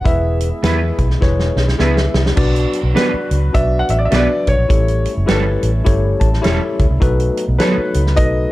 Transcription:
Already playing: B3
0.04 E1 G#3 E4 G#4 B4 E5, kick, closed hi-hat
0.41 closed hi-hat
0.63 E2 B3 E4 G#4 B4 E5, snare, closed hi-hat
0.98 B1, kick, closed hi-hat
1.11 snare
1.21 E1 E4 G#4 B4 C#5, kick, snare
1.40 snare
1.56 B1, snare
1.68 snare
1.79 C#2 B3 E4 G#4 B4 E5, snare
1.97 snare
2.14 C2, snare
2.26 snare
2.36 B1 F#3 B3 D4 F#4 B4 D5, kick, crash
2.56 closed hi-hat
2.73 closed hi-hat
2.83 B1
2.94 B3 D4 F#4 B4 D5, snare, closed hi-hat
3.14 muted fingered electric bass stroke
3.31 C#2, closed hi-hat
3.53 B1 D4 F#4 B4 D5 E5, kick, closed hi-hat
3.79 F#5
3.89 A1 E5, closed hi-hat
3.99 D5
4.05 E5
4.11 B1 B3 D4 F#4 B4 D5 E5, snare, closed hi-hat
4.47 B1 C#5, kick, closed hi-hat
4.59 A#1
4.68 A1 G3 A3 C#4 E4 G4 A4 C#5, kick, closed hi-hat
4.88 closed hi-hat
5.05 closed hi-hat
5.17 F#1
5.26 G1 G3 C#4 E4 G4 A4 B4, snare, closed hi-hat
5.63 A1, closed hi-hat
5.84 G1 E4 G4 A4 C#5, kick, closed hi-hat
6.20 A1 A5, kick, closed hi-hat
6.34 snare
6.42 E1 G3 C#4 E4 G4 A4 C#5 E5, snare, closed hi-hat
6.79 C#2, kick, closed hi-hat
6.91 C2
7.00 B1 F#3 B3 D#4 F#4 A4 B4, kick, closed hi-hat
7.20 closed hi-hat
7.37 closed hi-hat
7.48 B1
7.58 F#3 B3 D#4 F#4 A4 B4 C#5, snare, closed hi-hat
7.78 muted fingered electric bass stroke
7.94 C#2, closed hi-hat
8.07 snare
8.16 B1 D#4 F#4 A4 B4 D#5, kick, closed hi-hat

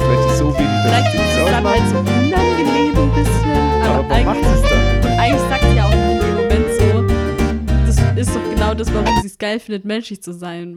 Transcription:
Already playing: C2
0.00 F3 C4 E4 A4 C5
0.17 C4 E4 A4
0.28 F3 C4 E4 A4
0.54 G#2 D#3 F#3 E5
0.58 C4 D#4 G#4 F5
0.88 D#3 F#3 C4 D#4 G#4
1.05 D#5
1.17 D#2 D#3 F#3 C4 D#4 G#4
1.35 C4 D#4 G#4
1.47 D#3 F#3 C4 D#4 G#4
1.64 A#4
1.76 G2 D3 F3 A#3 D4 G4
1.94 C5
2.06 D3 F3 A#3 D4 G4 D5
2.36 E2 E3 B3 D4 G#4 A#4 B4
2.53 B3 D4 G#4
2.65 E3 B3 D4 G#4 A#4 B4
2.94 A1 D#3 G3 C4 G4 A4 C5
3.13 A#4
3.25 D#3 G3 C4 G4 A4 A#4
3.43 A4
3.54 D2 D3 A3 C4 F#4 A4
3.72 C4 F#4 A4
3.84 D3 A3 C4 F#4 A4
4.12 G1 D3 F3 A#3 D4 G4
4.30 A#4, muted upright bass stroke
4.42 F1 D3 F3 A#3 D4 G4 C5
4.63 D5
4.72 G1 D3 F3 A#3 D4 G4
4.89 A#3 D4 G4
5.02 A1 D3 F3 A#3 D4 G4 F5
5.31 A#1 F3 G#3 D4 F4 A#4 C5
5.51 D5
5.62 C2 F3 G#3 D4 F4 A#4
5.80 D#5
5.91 D2 F3 G#3 D4 F4 A#4 F5
6.08 D4 F4 A#4
6.20 F2 F3 G#3 D4 F4 G#4 A#4
6.38 A#4
6.50 D#2 D#3 G3 A#3 D4 G4 A4
6.67 A#4, muted upright bass stroke
6.79 G2 D#3 G3 A#3 D4 G4 A4
6.97 G4
7.08 D#2 D#3 G3 A#3 D4 G4
7.26 A#3 D4 G4
7.38 D2 D#3 G3 A#3 D4 G4
7.68 C2 C3 G3 A#3 D#4 G4
7.97 G2 C3 G3 A#3 D#4 G4
8.27 F2 F3 C4 D#4 A4
8.44 C4 D#4 A4
8.56 D#2 F3 C4 D#4 A4
8.86 A#1 D3 F3 A#3 D4 A4
9.06 A#5
9.16 B1 D3 F3 A#3 D4 A4

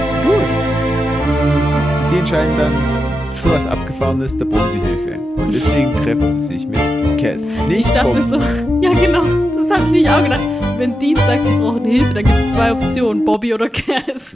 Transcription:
Already playing: A1 C4 E4 A4 C5 E5
0.14 C4
1.24 D2 D4 F4 A4 D5
1.79 A3
2.34 C2 A#3 G4 A#4 C5 E5
3.45 F1 F2 C4 G#4 C5 F5, taiko
3.72 F1 F2 G#4 A#4 D#5
4.00 F1 F2 G#4 C5 F5
4.28 D#4, taiko
4.55 F1 F2 F4 G#4 C5 F5
4.82 F1 F2 G#4 A#4 D#5
5.10 D#4
5.38 F1 F2 G#4 C5
5.65 D2 D4 A4 D5 F5
5.93 D2 D4 A4 C5 D#5
6.21 D2 A4 D5 F5
6.48 C4
6.75 D2 D4 A4 D5 F5
7.03 D2 A4 C5 D#5
7.30 A3
7.57 D2 A4 D5
7.84 A#1 A#2 A#3 A#4 D5 F5, taiko
8.12 A#1 A#2 A#4 C5 D#5
8.39 A#1 A#2 A#4 D5 F5
8.67 D4, taiko
8.94 A#1 A#2 F4 A#4 D5 F5
9.22 A#1 A#2 A#4 C5 D#5
9.48 D#4
9.77 A#1 A#2 A#4 D5
10.05 G1 G2 D4 B4 D5 G5
10.32 G1 G2 D4 B4 C5 F5
10.60 G1 G2 B4 D5 G5
10.88 C4
11.16 G1 G2 D4 B4 D5 G5
11.43 G1 G2 B4 C5 F5
11.70 B3
11.99 G1 G2 B4 D5
12.25 F1 F2 C4 G#4 F5 G#5, taiko
12.53 F1 F2 G#4 D#5 G5
12.81 F1 F2 G#4 F5 G#5
13.08 D#4

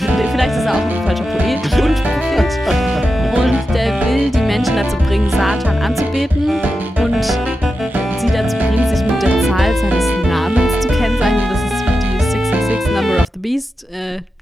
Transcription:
0.08 C2 B3 C4 E4 A4, bombo low, bombo rim, cowbell, high conga, short guiro
0.24 high conga, short guiro
0.40 D2 A3 D4, bombo low, cowbell, long guiro
0.57 bombo rim, high conga, low conga
0.73 F2 D4 F4 A4, bombo rim, cowbell, high conga, short guiro
0.90 F3 A3, short guiro
1.06 F2, bombo low, cowbell, high conga, long guiro
1.23 A3 D4
1.39 F2 D4 F4 A4, bombo low, bombo rim, cowbell, high conga, low conga, short guiro
1.55 high conga, short guiro
1.72 G1 B3 D4, bombo low, cowbell, high conga, long guiro
1.88 C4 E4, bombo rim
2.04 B1 D4 G4 B4, bombo rim, cowbell, high conga, short guiro
2.21 E4 G4, short guiro
2.37 B1 D4 G4, bombo low, cowbell, high conga, long guiro
2.70 B1 B3 D4 G4 D5, bombo low, bombo rim, cowbell, high conga, short guiro
2.86 high conga, short guiro
3.03 A1 A3 C4, bombo low, cowbell, long guiro
3.19 high conga, low conga
3.35 C2 F3 A3 C4 E4 A4, bombo rim, cowbell, high conga, short guiro
3.52 E3 G3, short guiro
3.68 C2 F3 A3, bombo low, cowbell, high conga, long guiro
3.85 G3 C4
4.01 C2 C4 E4 A4, bombo rim, cowbell, high conga, low conga, low timbale, short guiro
4.18 short guiro
4.34 A1 A3 C4, bombo low, cowbell, high conga, long guiro
4.50 B3 D4, high conga
4.66 C2 C4 E4 B4, bombo rim, cowbell, high conga, short guiro
4.83 D4 F4, short guiro
5.00 C2 C4 E4, bombo low, cowbell, high conga, long guiro
5.32 C2 B3 C4 E4 A4, bombo rim, cowbell, high conga, short guiro
5.49 short guiro
5.65 D2 A3 D4, bombo low, cowbell, long guiro
5.81 low conga
5.97 F2 D4 F4 A4, bombo rim, cowbell, high conga, short guiro
6.14 short guiro
6.30 F2, bombo low, cowbell, high conga, long guiro
6.47 G3 D4
6.63 F2 D4 F4 A4, bombo rim, cowbell, high conga, low conga, low timbale, short guiro
6.80 high conga, short guiro
6.96 G1 A3 D4, bombo low, cowbell, long guiro
7.13 A3 C4, bombo rim, high conga
7.28 B1 B3 D4 G4 B4, bombo rim, cowbell, high conga, short guiro
7.45 C4 E4, short guiro
7.62 B1 B3 D4, bombo low, cowbell, high conga, long guiro
7.79 A3 C4
7.94 B1 G3 B3 D4 G4 B4, bombo rim, cowbell, high conga, low timbale, short guiro
8.11 high conga, short guiro
8.27 A1 A3 C4, bombo low, cowbell, long guiro
8.44 bombo rim, high conga, low conga
8.59 C2 C4 E4 A4, bombo rim, cowbell, high conga, short guiro
8.76 A3 C4, high conga, short guiro
8.93 C2, bombo low, cowbell, high conga, long guiro
9.09 B3 G4, low conga, high timbale
9.25 C2 C4 E4 A4, bombo low, bombo rim, cowbell, low conga, short guiro
9.31 low timbale
9.41 D4 B4, low conga, low timbale, short guiro
9.58 A1 E4 C5, bombo low, cowbell, high conga, long guiro
9.91 C4 E4 A4 B4, bombo rim, high conga, short guiro
10.07 short guiro
10.23 E2 C4 A4, cowbell, high conga, low conga, long guiro
10.56 F1 C4 E4 A4 B4, bombo low, bombo rim, high conga, low timbale, short guiro
10.72 bombo rim, short guiro
10.89 E1 D4 B4, bombo low, cowbell, high conga, low conga, long guiro
11.21 B3 E4 G#4, bombo rim, high conga, short guiro
11.38 short guiro
11.54 B1, cowbell, high conga, low conga, long guiro
11.71 B3 G#4
11.87 E1 B3 E4 G#4, bombo low, bombo rim, high conga, short guiro
12.03 short guiro
12.19 A1 C4 A4, bombo low, cowbell, high conga, long guiro
12.52 C4 E4 A4 C5, bombo rim, high conga, short guiro
12.69 short guiro
12.85 E2 E4 B4, cowbell, high conga, low conga, long guiro
13.02 C4 A4
13.17 A1 C4 E4 A4, bombo low, bombo rim, high conga, short guiro

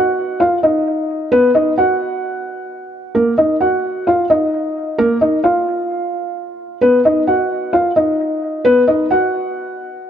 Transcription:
Already playing: F#4 F#5
0.40 F4 F5
0.63 D#4 D#5
1.32 B3 B4
1.55 D#4 D#5
1.78 F#4 F#5
3.15 A#3 A#4
3.38 D#4 D#5
3.61 F#4 F#5
4.07 F4 F5
4.30 D#4 D#5
4.98 A#3 A#4
5.21 D#4 D#5
5.44 F4 F5
6.81 B3 B4
7.05 D#4 D#5
7.27 F#4 F#5
7.73 F4 F5
7.96 D#4 D#5
8.65 B3 B4
8.88 D#4 D#5
9.11 F#4 F#5

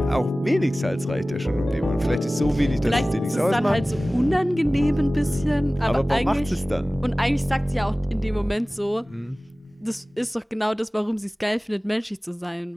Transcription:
Already playing: B1 C#3 F#3 B3 E4 F#4 G#4 A4
1.08 C#4 A4
1.45 A#1 D4 B4
1.67 E4 C#5
1.80 A1 B2 E3 A3 D4 G4
2.03 B2 E3 A3 D4 G#4
2.12 A4
2.43 F#1
2.58 G1
2.91 A1 B2 E3 A3 D4 G4
3.54 G1
3.69 G1
4.06 B1
4.65 G1
4.73 C#3 F#3
4.78 F#1 B3 E4
4.82 G#4

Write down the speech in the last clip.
auch wenig Salz reicht ja schon um Dämon. Vielleicht ist so wenig, dass es Vielleicht dir ist nichts es dann ausmacht. halt so unangenehm ein bisschen. Aber, aber warum macht es dann? Und eigentlich sagt sie ja auch in dem Moment so, Mhm. das ist doch genau das, warum sie es geil findet, menschlich zu sein.